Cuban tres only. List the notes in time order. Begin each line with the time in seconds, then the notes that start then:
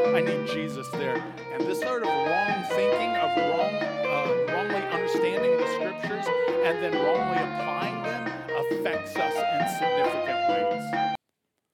0.05 D5
0.26 G4
0.49 D5
0.93 A#4
1.37 A#4
1.82 D#5
2.04 A#4
2.26 D#5
2.70 B4
2.92 F4
3.37 B4
3.59 F5
4.03 D5
4.48 D#4
4.92 A#4
5.36 D#5
5.58 A#4
5.81 D#5
6.26 B4
6.48 F4
6.92 B4
7.15 F5
7.59 D5
8.04 D#4
8.48 A#4
8.93 D#5
9.15 A#4
9.38 D#5
9.82 B4
10.04 F4
10.49 B4
10.71 F5